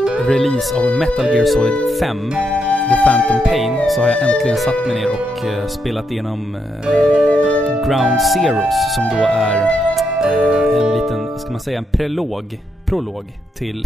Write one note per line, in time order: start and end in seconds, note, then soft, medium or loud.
0.00 0.10 G4 medium
0.07 1.21 B2 medium
0.07 0.64 B4 medium
0.07 0.57 B4 medium
0.57 0.67 D5 medium
0.64 1.23 B4 medium
0.64 1.24 B4 medium
1.19 2.88 D3 medium
1.19 1.43 D5 medium
1.19 1.52 D5 medium
1.44 1.51 D5 medium
1.49 2.05 B4 medium
1.49 2.06 B4 medium
2.31 3.99 G3 medium
2.31 3.47 G5 loud
2.31 3.41 G5 loud
2.61 3.72 D4 soft
2.90 4.01 G4 soft
3.18 4.29 A4 soft
3.45 5.13 E3 medium
3.45 3.71 E5 medium
3.49 3.79 E5 medium
3.72 4.58 D5 medium
3.78 4.34 D5 medium
4.32 4.61 A4 medium
4.55 6.27 B2 medium
4.55 5.42 B4 medium
4.60 5.72 B4 medium
4.85 5.99 G3 soft
5.13 6.28 B3 soft
5.41 6.56 D4 soft
5.41 5.69 B4 medium
6.82 8.55 D3 medium
6.82 7.67 D5 loud
6.82 9.32 D5 medium
6.82 6.95 D5 medium
6.93 7.02 E5 medium
7.01 7.12 D5 medium
7.10 8.28 A3 soft
7.10 7.19 E5 medium
7.18 7.28 D5 medium
7.27 7.37 E5 medium
7.35 7.71 D5 medium
7.43 8.56 D4 soft
7.43 9.12 E5 medium
7.98 9.67 G3 medium
7.98 8.52 G5 medium
7.98 8.56 G5 medium
8.43 10.36 A5 medium
8.55 9.12 G5 medium
8.55 10.63 G5 medium
8.55 9.13 G5 medium
9.10 10.78 E3 medium
9.10 10.24 E5 medium
9.10 10.25 E5 medium
9.10 9.96 E5 medium
9.40 10.52 B3 soft
9.69 10.80 E4 soft
9.96 11.07 G4 soft
9.96 11.62 E5 medium
10.22 11.62 D3 medium
10.22 11.06 D5 medium
10.22 11.07 D5 medium
10.22 11.62 D5 medium
10.52 11.62 A3 soft
10.80 11.62 D4 soft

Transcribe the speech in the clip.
release av Metal Gear Solid 5, The Phantom Pain, så har jag äntligen satt mig ner och eh, spelat igenom eh, Ground Zeroes, som då är en liten, vad ska man säga, en prolog, prolog till...